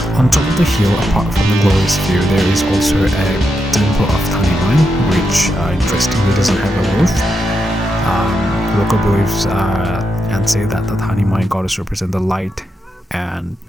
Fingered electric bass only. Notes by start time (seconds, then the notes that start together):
0.00 A1
0.33 D2
0.68 A1
1.02 A1
1.36 G2
1.70 G1
2.39 D2
3.06 G1
3.41 C#2
4.09 G1
4.43 E1
5.11 G1
5.45 G1
5.80 B1
6.48 A1
7.16 A1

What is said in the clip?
on top of the hill, apart from the glorious view, there is also a temple of Thanimai, which uh, interestingly doesn't have a roof. Um, local beliefs uh, and say that the Thanimai goddess represent the light and